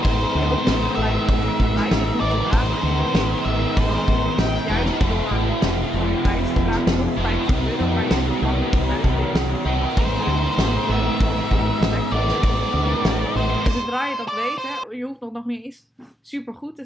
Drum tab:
CC |----------------|----------------|----------------|----------------|
HH |o---o---o---o---|o---o---o---o---|o---o---o---o---|o---o---o---o---|
SD |----o------oo---|----o-------o--o|----o------oo---|----o-------o---|
BD |o-------o-o-----|o-------o-o-----|o-------o-o-----|o-------o-o-----|

CC |----------------|--------x-------|
HH |o---o---o---o---|o---o-----------|
SD |----o-------o--o|----o-----------|
BD |o-------o-o-----|o-------o-------|